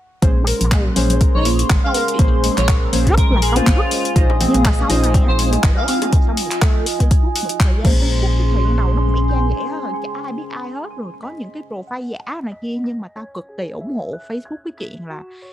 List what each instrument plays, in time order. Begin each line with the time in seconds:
0.22 fm bass A#1, synth pluck G#3, synth stab A#3 C#4 G#4 C5, analog synth pad C#4 G#4 C6, ambient pad C#4, kick, closed hi-hat
0.41 ambient pad C6
0.47 synth pluck A#4, open hi-hat
0.61 fm bass A#1, closed hi-hat
0.72 synth pluck A#3, kick, clap, closed hi-hat
0.95 fm bass A#1, synth pluck G#3, synth stab A#3 C#4 G#4 C5, open hi-hat
1.07 ambient pad G#5, closed hi-hat
1.21 synth pluck A#4, kick, closed hi-hat
1.35 fm bass A#1, digital synth lead C#5
1.45 synth pluck A#3, open hi-hat
1.59 closed hi-hat
1.70 fm bass G#1, synth pluck G#3, kick, clap, closed hi-hat
1.84 digital synth lead F5
1.94 synth pluck A#4, digital synth lead F5, open hi-hat
2.08 closed hi-hat
2.18 fm bass A#1, synth stab A#3 C#4 G#4 C5, synth pluck A#3, kick, closed hi-hat
2.44 synth pluck G#3, open hi-hat
2.58 fm bass A#1, digital synth lead C#5, clap, closed hi-hat
2.68 synth pluck A#4, kick, clap, closed hi-hat
2.92 fm bass A#1, synth stab A#3 C#4 G#4 C5, synth pluck A#3, open hi-hat
3.07 kick, closed hi-hat
3.17 synth pluck G#3, digital synth lead A#4, kick, closed hi-hat
3.31 fm bass A#1, digital synth lead A#4
3.42 digital synth lead G#4, synth pluck A#4, open hi-hat
3.55 synth stab A#3 C#4 G#4 C5, digital synth lead F4, closed hi-hat
3.67 fm bass G#1, synth pluck A#3, kick, clap, closed hi-hat
3.91 synth pluck G#3, open hi-hat
4.05 closed hi-hat
4.15 fm bass A#1, synth stab G#3 D#4 F4 C5, ambient pad F4, analog synth pad G#4 F5 D#6, synth pluck D#5, kick, closed hi-hat
4.30 high bongo
4.41 synth pluck C4, ambient pad D#5, open hi-hat, high conga, low conga
4.54 fm bass A#1, closed hi-hat, high conga
4.65 synth pluck G#3, kick, clap, closed hi-hat, high bongo
4.79 high conga
4.89 fm bass A#1, synth stab G#3 D#4 F4 C5, synth pluck D#5, open hi-hat
5.04 closed hi-hat
5.14 synth pluck C4, kick, closed hi-hat, high bongo
5.28 fm bass A#1, digital synth lead C5
5.39 synth pluck G#3, open hi-hat
5.53 closed hi-hat, high bongo
5.63 fm bass G#1, synth pluck D#5, kick, clap, closed hi-hat
5.77 digital synth lead F5
5.88 synth pluck C4, digital synth lead F5, open hi-hat
6.02 closed hi-hat, high bongo
6.13 kick, closed hi-hat
6.37 open hi-hat
6.51 clap, closed hi-hat
6.62 kick, clap, closed hi-hat
6.86 open hi-hat
7.00 kick, closed hi-hat
7.11 kick, closed hi-hat
7.36 open hi-hat
7.49 closed hi-hat
7.60 kick, clap, closed hi-hat
7.84 fm bass A#1, synth pluck G#3, synth stab A#3 C#4 G#4 C5, ambient pad C#4, analog synth pad C#4 G#4 C6, kick, crash
7.93 ambient pad C6
8.25 ambient pad G#5